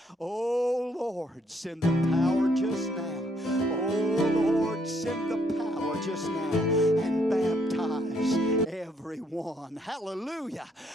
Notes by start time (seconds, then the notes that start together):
1.82 C3 E3 G3 C4 E4 C5
2.26 G3 C4 E4 C5
2.70 G3 C4 E4 C5
3.44 G3 C4 E4 C5
3.58 G3 C4 E4 C5
3.88 G3 C4 E4 C5
4.17 E3 G3 D4 E4 B4
4.62 D4 E4 B4
5.05 G3 D4 E4 B4
5.78 D4 E4 B4
5.94 G3 D4 E4 B4
6.22 G3 D4 E4 B4
6.51 A2 E3 A3 C4 E4 A4
6.97 A3 C4 E4 A4
7.41 A3 C4 E4 A4
8.15 A3 C4 E4 A4
8.30 A3 C4 E4 A4
8.58 A3 C4 F4 A4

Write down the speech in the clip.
Oh Lord, send the power just now. Oh Lord, send the power just now and baptize everyone." Hallelujah.